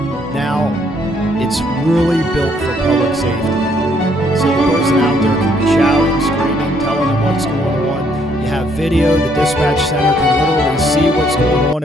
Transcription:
0.00 0.13 C#2 medium
0.00 0.13 C#4 medium
0.00 0.13 E4 soft
0.00 0.13 C#6 medium
0.12 0.34 B1 soft
0.12 0.34 B3 medium
0.12 0.21 D4 soft
0.12 0.33 B5 soft
0.33 0.54 A1 medium
0.33 0.54 A3 medium
0.33 0.93 C#4 soft
0.33 0.54 A5 medium
0.53 0.63 G#1 medium
0.53 0.74 G#3 medium
0.53 0.75 G#3 medium
0.53 0.62 G#5 medium
0.73 0.82 F#1 soft
0.73 0.95 F#3 medium
0.73 0.95 F#4 soft
0.73 0.81 F#5 soft
0.94 1.15 E1 medium
0.94 1.14 E3 medium
0.94 1.56 E4 medium
0.94 1.15 E4 medium
0.94 1.15 E5 medium
1.14 1.35 G#1 medium
1.14 1.35 G#3 medium
1.14 1.35 G#5 medium
1.34 1.43 A1 medium
1.34 1.56 A3 medium
1.34 1.44 A3 medium
1.34 1.55 A5 medium
1.55 1.65 D2 medium
1.55 1.77 B3 medium
1.55 2.19 D4 medium
1.55 1.64 F#5 soft
1.55 1.77 B5 medium
1.76 1.85 D2 soft
1.76 1.99 A3 medium
1.76 1.85 F#5 soft
1.76 1.98 A5 medium
1.98 2.06 D2 soft
1.98 2.60 F#4 medium
1.98 2.06 F#5 soft
1.98 2.60 F#6 medium
2.19 2.28 E2 medium
2.19 2.39 C#4 medium
2.19 2.27 C#5 soft
2.39 2.48 E2 medium
2.39 2.60 A4 medium
2.39 2.47 C#5 soft
2.59 2.68 E2 medium
2.59 2.80 E4 medium
2.59 2.68 G4 medium
2.59 2.67 C#5 medium
2.59 2.79 E6 medium
2.79 2.88 F#1 medium
2.79 2.99 D4 medium
2.79 3.39 F#4 medium
2.79 2.87 D5 medium
2.79 3.00 D6 medium
2.99 3.09 F#1 medium
2.99 3.20 C#4 medium
2.99 3.07 D5 medium
2.99 3.07 C#6 medium
3.19 3.28 F#1 medium
3.19 3.28 B3 medium
3.19 3.27 D5 soft
3.19 3.40 B5 medium
3.39 3.48 F#1 medium
3.39 3.99 A3 medium
3.39 3.60 E4 medium
3.39 3.48 D5 medium
3.39 3.98 A5 medium
3.59 3.68 F#1 medium
3.59 3.79 D4 medium
3.59 3.68 D5 medium
3.80 3.88 F#1 medium
3.80 4.00 F#4 medium
3.80 3.88 D5 medium
4.00 4.56 F#1 medium
4.00 4.08 F#3 medium
4.00 5.76 A4 medium
4.00 4.61 A4 medium
4.00 4.08 F#5 medium
4.20 4.28 E3 medium
4.20 4.39 E5 medium
4.40 4.60 C#4 medium
4.40 4.60 C#6 medium
4.60 5.19 A1 medium
4.60 4.80 D4 medium
4.60 5.20 F#4 medium
4.60 4.80 D6 medium
4.80 5.00 C#4 medium
4.80 5.00 C#6 medium
5.00 5.08 B3 medium
5.00 5.20 B5 medium
5.20 5.80 G1 medium
5.20 5.28 A3 loud
5.20 6.38 E4 medium
5.20 5.40 A5 medium
5.40 5.60 G3 medium
5.40 5.48 G5 medium
5.59 5.79 E4 medium
5.59 5.68 E6 medium
5.79 6.39 G1 medium
5.79 5.99 D4 medium
5.79 6.39 G4 medium
5.79 5.99 D6 medium
5.99 6.19 B3 medium
5.99 6.20 B5 medium
6.19 6.39 C#4 medium
6.19 6.28 C#6 medium
6.39 6.98 F#1 medium
6.39 6.60 A3 medium
6.39 7.63 D4 medium
6.39 6.97 A4 medium
6.39 6.47 A5 medium
6.59 6.80 F#3 medium
6.59 6.67 F#5 medium
6.80 7.01 D4 medium
6.80 7.01 D6 medium
7.00 7.65 A1 medium
7.00 7.09 C#4 medium
7.00 7.65 G4 medium
7.00 7.08 C#6 medium
7.22 7.43 F#3 medium
7.22 7.43 F#5 medium
7.44 7.65 E3 medium
7.44 7.66 E5 medium
7.65 8.71 D2 medium
7.65 8.30 D3 medium
7.65 8.25 F#4 medium
7.65 8.60 F#4 medium
7.65 8.28 D5 medium
8.30 8.50 G4 medium
8.52 8.73 F#4 medium
8.73 8.92 D5 medium
8.93 9.02 D2 medium
8.93 9.02 D3 medium
8.93 9.32 D4 medium
8.93 10.13 B4 medium
8.93 9.32 D5 medium
9.14 9.23 D2 medium
9.14 9.22 D3 medium
9.35 9.44 D2 medium
9.35 9.43 D3 medium
9.35 9.44 F#4 medium
9.35 9.56 F#5 medium
9.55 9.64 D2 medium
9.55 9.63 D3 medium
9.55 9.76 A4 medium
9.55 9.64 A5 medium
9.76 9.85 D2 medium
9.76 9.84 D3 medium
9.76 9.84 F#4 medium
9.76 9.85 F#5 medium
9.96 10.04 D2 medium
9.96 10.05 D3 medium
9.96 10.17 G4 medium
9.96 10.17 G5 medium
10.17 10.25 C#2 medium
10.17 10.25 C#3 medium
10.17 10.58 F#4 medium
10.17 10.78 A4 medium
10.17 10.57 F#5 medium
10.38 10.46 C#2 medium
10.38 10.46 C#3 medium
10.58 10.66 C#2 medium
10.58 10.66 C#3 medium
10.58 10.78 E4 medium
10.58 10.66 E5 medium
10.78 10.86 D2 medium
10.78 10.86 D3 medium
10.78 11.17 D4 medium
10.78 11.73 F#4 medium
10.78 11.17 D5 medium
10.98 11.07 D2 medium
10.98 11.06 D3 medium
11.17 11.26 D2 medium
11.17 11.25 D3 medium
11.17 11.37 F#4 medium
11.17 11.37 F#5 medium
11.37 11.46 B1 medium
11.37 11.45 B2 medium
11.37 11.73 B3 medium
11.37 11.73 B4 medium
11.58 11.66 B1 medium
11.58 11.66 B2 medium

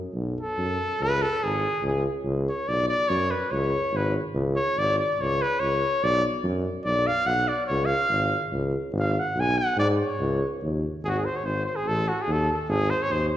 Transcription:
0.14 0.38 B1 medium
0.41 1.04 A4 loud
0.58 0.81 F#2 medium
1.01 1.24 C#2 medium
1.01 1.23 B4 loud
1.22 1.45 A4 loud
1.43 1.66 G#1 medium
1.43 1.84 G#4 loud
1.83 2.06 C#2 medium
1.83 2.05 G#4 medium
2.24 2.48 C#2 loud
2.49 2.70 C#5 medium
2.68 2.91 B1 medium
2.68 2.88 D5 loud
2.89 3.10 D5 loud
3.08 3.33 F#2 medium
3.08 3.32 C#5 loud
3.31 3.53 B4 medium
3.51 3.75 C#2 medium
3.51 3.98 C#5 loud
3.93 4.16 G#1 medium
3.93 4.16 B4 medium
4.35 4.58 C#2 loud
4.56 4.80 C#5 loud
4.77 5.00 G#1 loud
4.77 4.98 D5 loud
4.98 5.22 D5 medium
5.20 5.43 C#2 loud
5.20 5.44 C#5 loud
5.42 5.61 B4 loud
5.60 5.84 C#2 medium
5.60 6.05 C#5 medium
6.03 6.26 B1 loud
6.03 6.24 D5 loud
6.44 6.67 F#2 loud
6.85 7.08 B1 medium
6.85 7.08 D5 loud
7.07 7.28 F5 loud
7.26 7.49 B1 medium
7.26 7.49 F#5 loud
7.48 7.66 D5 medium
7.67 7.93 C#2 medium
7.67 7.87 C#5 medium
7.85 8.50 F5 loud
8.09 8.33 G#1 medium
8.52 8.75 C#2 medium
8.93 9.16 G#1 loud
9.00 9.21 F5 medium
9.20 9.42 F#5 medium
9.35 9.58 B1 loud
9.40 9.60 G#5 loud
9.58 9.78 F#5 loud
9.77 10.00 G#2 loud
9.77 9.88 D5 loud
9.96 10.55 C#5 medium
10.20 10.42 C#2 loud
10.63 10.85 D#2 medium
11.04 11.26 G#1 medium
11.04 11.18 F#4 medium
11.04 11.09 G#4 medium
11.17 11.27 G#4 medium
11.25 11.38 C5 medium
11.37 11.47 C#5 medium
11.43 11.66 G#1 medium
11.43 11.65 C5 medium
11.65 11.77 C5 medium
11.76 11.89 G#4 medium
11.84 12.07 A1 medium
11.84 12.10 A4 loud
12.08 12.23 F#4 medium
12.22 12.33 G#4 medium
12.27 12.49 D#2 medium
12.32 12.50 A4 loud
12.53 12.72 A4 medium
12.69 12.91 G#1 loud
12.69 12.92 G#4 loud
12.90 13.04 C5 medium
13.03 13.13 C#5 medium
13.10 13.32 D#2 medium
13.10 13.28 C5 loud
13.28 13.37 C5 medium

